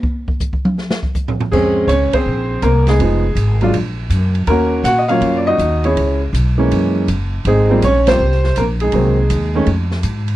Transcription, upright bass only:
X:1
M:4/4
L:1/8
Q:"Swing" 1/4=162
K:Bbm
V:1 name="Upright bass" clef=bass
z8 | F,,2 D,, z B,,,2 C,,2 | F,,,2 A,,,2 B,,,2 G,,2 | E,,2 B,,2 G,,2 E,,2 |
D,,2 _C,,2 G,,2 G,,,2 | A,,,2 B,,,2 C,,2 B,,,2 | C,,2 E,,2 F,,2 A,,2 |]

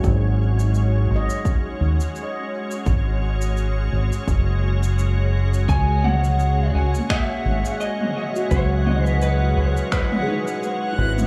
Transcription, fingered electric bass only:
X:1
M:4/4
L:1/8
Q:"Swing 16ths" 1/4=85
K:C#dor
V:1 name="Fingered electric bass" clef=bass
G,,,3 G,,, z D,, z2 | G,,,3 G,,, F,,,4 | C,,3 C,, z G,,, z2 | C,,3 C,, z3 G,,, |]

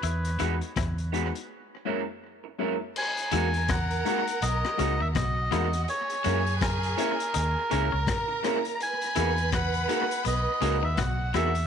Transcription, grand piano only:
X:1
M:4/4
L:1/16
Q:"Swing 16ths" 1/4=82
K:Elyd
V:1 name="Grand piano"
z2 [G,B,DF] z3 [G,B,DF] z3 [F,,G,A,CE] z3 [F,,G,A,CE] [CE] | z2 [G,A,DF] z3 [G,A,DF] z3 [G,A,DF] z3 [G,A,DF] [DF] | z2 [A,CEG] z3 [A,CEG] z3 [A,CEG] z3 [A,CEG] [EG] | z2 [A,DFG] z3 [A,DFG] z3 [A,DFG] z3 [A,DFG] [FG] |]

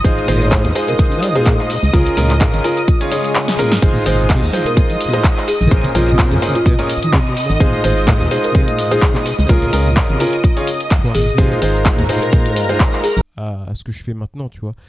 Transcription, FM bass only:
X:1
M:4/4
L:1/16
Q:"Swing 16ths" 1/4=127
K:Ab
V:1 name="FM bass" clef=bass
A,,, z A,,,2 z E,, z8 z D,, | D,, z D,,2 z A,,, z8 z2 | A,,, z A,,,2 z E,, z8 z B,,, | B,,, z B,,,2 z F,, z8 z A,,, |
A,,, z A,,,2 z E,, z8 z D,, | D,, z D,,2 z A,,, z8 A,,, z | A,,, z A,,,2 z E,, z8 z B,,, |]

